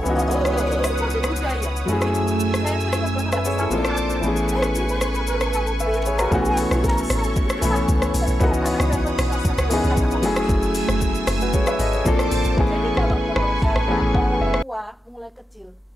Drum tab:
HH |----------------|----------------|----------------|--o---o---o---o-|
SH |xxxxxxxxxxxxxxxx|xxxxxxxxxxxxxxxx|xxxxxxxxxxxxxxxx|xxxxxxxxxxxxxxxx|
SD |---r--r--r-----r|---r--r--r---r--|---r--r--r-----r|---r--r--r---r--|
BD |----------------|----------------|----------------|o---o---o---o---|

HH |--o---o---o---o-|--o---o---o---o-|----------------|
SH |xxxxxxxxxxxxxxxx|xxxxxxxxxxxxxxxx|----------------|
SD |---r--r--r-----r|---r--r--r---r--|---r--r--r-----r|
BD |o---o---o---o---|o---o---o---o---|o---o---o---o---|